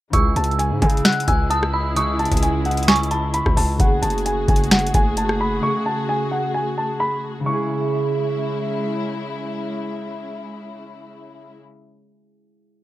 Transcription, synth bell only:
0.13 1.01 E6 loud
1.05 1.27 F#6 medium
1.28 1.49 E6 medium
1.51 1.72 D#6 medium
1.73 1.95 E6 medium
1.96 2.84 D#6 loud
2.88 3.10 C#6 loud
3.11 3.76 B5 medium

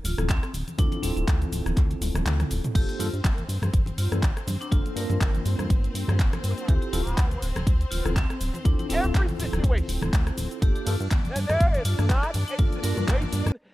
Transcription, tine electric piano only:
0.18 0.28 C4 medium
0.18 0.28 E4 medium
0.18 0.28 F4 medium
0.18 0.28 A4 medium
0.78 1.00 C4 medium
0.78 1.00 E4 medium
0.78 1.01 F4 medium
0.78 1.01 A4 loud
1.02 2.72 C4 medium
1.02 2.72 E4 medium
1.02 2.73 F4 medium
1.02 2.73 A4 medium
2.75 2.97 A#3 medium
2.75 2.97 D4 medium
2.75 2.97 F4 medium
2.75 2.97 A4 medium
2.99 3.07 A#3 loud
2.99 3.07 D4 medium
2.99 3.07 F4 medium
2.99 3.07 A4 loud
4.11 4.21 A#3 medium
4.11 4.21 D4 medium
4.11 4.21 F4 medium
4.11 4.22 A4 medium
4.71 4.94 A#3 medium
4.71 4.94 D4 medium
4.71 4.94 F4 medium
4.71 4.94 A4 loud
4.96 6.66 A#3 medium
4.96 6.66 D4 medium
4.96 6.66 F4 medium
4.96 6.67 A#4 medium
6.68 6.90 C4 medium
6.68 6.90 E4 medium
6.68 6.91 F4 medium
6.68 6.91 A4 loud
6.92 7.00 C4 loud
6.92 7.00 E4 medium
6.92 7.01 F4 medium
6.92 7.01 A4 loud
8.05 8.14 C4 medium
8.05 8.15 E4 medium
8.05 8.15 F4 medium
8.05 8.15 A4 medium
8.64 8.87 C4 medium
8.64 8.87 E4 medium
8.64 8.87 F4 medium
8.64 8.87 A4 loud
8.89 10.59 C4 medium
8.89 10.59 E4 medium
8.89 10.60 F4 medium
8.89 10.60 A4 medium
10.61 10.84 A#3 medium
10.61 10.84 D4 medium
10.61 10.84 F4 medium
10.61 10.84 A4 loud
10.86 10.94 A#3 loud
10.86 10.94 D4 medium
10.86 10.94 F4 medium
10.86 10.94 A4 loud
11.98 12.08 A#3 medium
11.98 12.08 D4 medium
11.98 12.08 F4 medium
11.98 12.08 A4 medium
12.58 12.80 A#3 medium
12.58 12.81 D4 medium
12.58 12.81 F4 medium
12.58 12.81 A4 loud
12.82 13.52 A#3 medium
12.82 13.52 D4 medium
12.82 13.52 F4 medium
12.82 13.52 A#4 medium

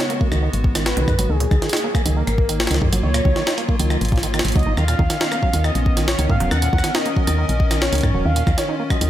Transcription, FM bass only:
0.32 0.49 C#2 medium
0.53 0.94 G#1 medium
0.97 1.06 B1 loud
1.08 1.17 F#2 medium
1.19 1.27 G#1 medium
1.30 1.47 C#2 medium
1.51 1.60 C#2 medium
2.06 2.23 C#2 medium
2.27 2.67 G#1 loud
2.71 2.80 C#2 medium
2.82 2.90 F#2 medium
2.93 3.01 G#1 medium
3.03 3.21 C#2 loud
3.25 3.34 C#2 medium
3.80 3.97 C#2 medium
4.01 4.41 G#1 loud
4.45 4.53 G#1 loud
4.56 4.64 C#2 loud
4.66 4.75 G#1 medium
4.77 4.95 D#2 loud
4.99 5.08 D#2 medium
5.53 5.71 D#2 medium
5.75 6.15 A#1 medium
6.19 6.27 C#2 loud
6.30 6.38 G#2 medium
6.40 6.49 D#1 loud
6.51 6.69 D#2 medium
6.73 6.82 D#2 medium
7.27 7.45 D#2 medium
7.49 7.89 A#1 loud
7.93 8.01 C#2 loud
8.03 8.12 G#2 medium
8.14 8.23 D#1 medium
8.25 8.43 D#2 medium
8.47 8.56 D#2 medium
9.01 9.10 D#2 medium

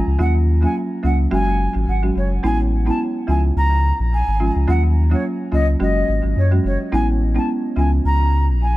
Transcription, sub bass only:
0.07 0.17 C#2 medium
0.19 0.66 D#2 loud
1.03 1.27 C#2 medium
1.31 1.68 F#1 loud
1.75 1.85 G#1 loud
1.87 2.11 G#1 medium
2.16 2.39 F#1 medium
2.43 2.90 A1 loud
3.28 3.51 C#2 loud
3.56 3.92 C#2 loud
3.99 4.23 A#1 medium
4.27 4.51 G#1 medium
4.55 4.66 C#2 medium
4.68 5.14 D#2 loud
5.52 5.75 C#2 medium
5.80 6.03 F#1 loud
6.08 6.21 G#1 medium
6.24 6.34 G#1 medium
6.36 6.59 F#2 medium
6.64 6.77 F#1 medium
6.92 7.39 A1 loud
7.76 8.00 C#2 loud
8.04 8.49 C#2 loud
8.48 8.76 A#1 medium

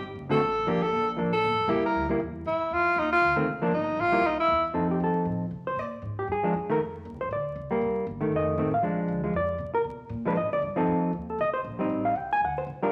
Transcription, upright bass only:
0.00 0.15 G1 loud
0.15 0.40 F#1 medium
0.41 0.66 A1 medium
0.67 0.92 G1 medium
0.92 1.17 A#1 loud
1.18 1.43 A1 medium
1.44 1.52 A#1 medium
1.52 1.60 G1 medium
1.61 1.68 F1 medium
1.69 1.94 C2 medium
1.94 2.19 D2 loud
2.20 2.44 E2 medium
2.45 2.59 G2 medium
2.61 muted upright bass stroke soft
2.71 2.95 F2 medium
2.96 3.21 D#2 loud
3.21 3.46 D2 medium
3.47 3.61 C2 medium
3.62 muted upright bass stroke soft
3.71 3.96 G1 loud
3.97 4.22 A#1 loud
4.22 4.47 C2 loud
4.48 4.73 E2 loud
4.74 4.99 F2 medium
5.00 5.14 G2 medium
5.15 muted upright bass stroke soft
5.25 5.50 A2 medium
5.51 5.75 C3 medium
5.76 6.01 A#2 medium
6.02 6.27 G#2 medium
6.28 6.42 G2 medium
6.43 muted upright bass stroke soft
6.54 6.78 F#2 medium
6.79 7.04 F2 medium
7.05 7.13 D#2 medium
7.13 7.22 C2 medium
7.22 7.30 A1 medium
7.31 7.55 D2 medium
7.56 7.80 C#2 medium
7.81 8.06 C2 medium
8.07 8.31 G1 loud
8.32 8.57 F1 medium
8.58 8.82 A1 medium
8.83 9.08 A#1 medium
9.08 9.33 D2 medium
9.33 9.58 F2 medium
9.58 9.84 C3 medium
9.84 10.09 B2 medium
10.09 10.35 A#2 loud
10.36 10.45 G#2 medium
10.45 10.52 F2 medium
10.53 10.61 D2 medium
10.62 10.86 G2 medium
10.87 11.12 F2 medium
11.13 11.38 D#2 medium
11.38 11.63 C2 medium
11.64 11.89 A#1 medium
11.89 12.14 A1 medium
12.15 12.40 C2 medium
12.41 12.66 D2 medium
12.67 12.91 C2 medium

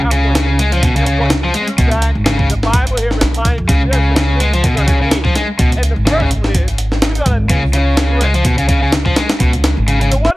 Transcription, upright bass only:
0.00 1.50 C#2 loud
1.78 2.10 C#2 loud
2.15 3.21 G#1 medium
3.21 3.53 B1 medium
3.58 3.66 F2 loud
3.69 5.32 C#2 loud
5.59 5.91 C#2 loud
5.96 7.25 G#1 medium
7.26 7.45 G#1 loud
7.50 9.12 C#2 loud
9.40 9.72 C#2 loud
9.77 10.31 G#1 medium

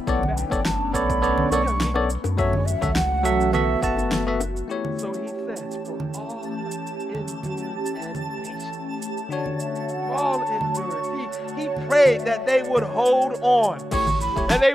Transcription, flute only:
0.08 0.38 F#5 medium
0.37 0.66 G5 medium
0.64 0.94 A5 medium
0.92 1.48 B5 loud
1.49 2.04 C#6 loud
2.38 2.67 C#5 loud
2.65 2.96 E5 loud
2.94 3.53 F#5 loud
3.52 4.39 E5 loud
9.32 9.62 D5 medium
9.61 9.92 E5 medium
9.91 10.20 F#5 medium
10.19 10.78 A5 loud
10.77 11.33 C#6 medium
11.62 11.88 C#5 medium
11.90 12.21 D5 medium
12.19 12.48 E5 loud
12.48 12.79 D5 medium
12.77 13.63 C#5 medium
13.92 14.19 C#6 loud
14.21 14.51 B5 loud
14.50 14.64 A5 loud

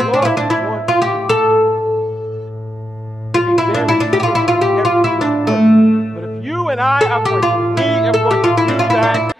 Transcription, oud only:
0.00 0.13 C4 medium
0.14 0.22 D4 medium
0.22 0.36 E4 medium
0.22 0.25 F4 medium
0.37 0.50 D4 medium
0.50 0.86 E4 medium
0.88 1.00 F4 medium
1.02 1.29 G4 medium
1.29 2.46 A4 medium
3.34 3.58 F4 medium
3.58 3.74 E4 medium
3.74 3.88 D4 medium
3.88 4.01 E4 medium
4.00 4.12 D4 medium
4.13 4.19 G4 medium
4.20 4.33 F4 medium
4.20 4.22 G4 medium
4.35 4.47 E4 medium
4.48 4.61 F4 medium
4.61 4.84 G4 medium
4.85 5.04 F4 medium
5.04 5.20 E4 medium
5.21 5.48 D4 medium
5.47 6.38 A3 medium
7.01 7.24 A4 medium
7.25 7.41 G4 medium
7.43 7.78 F4 medium
7.77 8.15 E4 medium
8.14 8.29 A4 medium
8.31 8.43 G4 medium
8.44 8.57 F4 medium
8.57 8.69 E4 medium
8.68 8.80 D4 medium
8.79 8.90 F4 medium
8.90 9.03 E4 medium
9.03 9.16 D4 medium
9.14 9.30 E4 medium

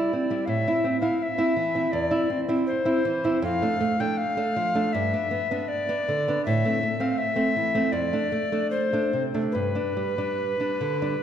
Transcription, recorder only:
0.00 0.47 D5 medium
0.45 1.00 E5 medium
0.45 0.50 F5 medium
1.01 1.18 F5 medium
1.18 1.24 F5 medium
1.23 1.94 E5 medium
1.92 2.40 D5 medium
2.67 3.39 C5 medium
3.44 4.02 F5 loud
4.00 4.19 G5 medium
4.17 4.94 F5 medium
4.93 5.70 E5 medium
5.68 6.45 D5 medium
6.45 7.02 E5 loud
7.01 7.19 F5 medium
7.18 7.94 E5 loud
7.92 8.70 D5 medium
8.71 9.23 C5 medium
9.52 11.23 B4 medium

